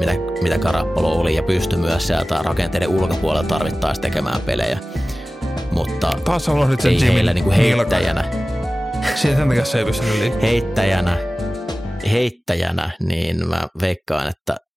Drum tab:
SH |x-xxx-xxx-xxx-xx|x-xxx-xxx-xxx-xx|x-xxx-xxx-xxx-xx|x-xxx-xxx-xxx-xx|
CL |--x-----x-----x-|----x-----x-----|x-----x-----x---|x-----x-----x---|
SD |----o-------o---|----o-------o---|----o-------oo--|----o-------o---|
BD |o---o---o---o---|o---o---o---o---|o---o---o---o---|o---o---o---o---|

SH |x-xxx-xxx-xxx-xx|
CL |--x-----x-----x-|
SD |----o-------o---|
BD |o---o---o---o---|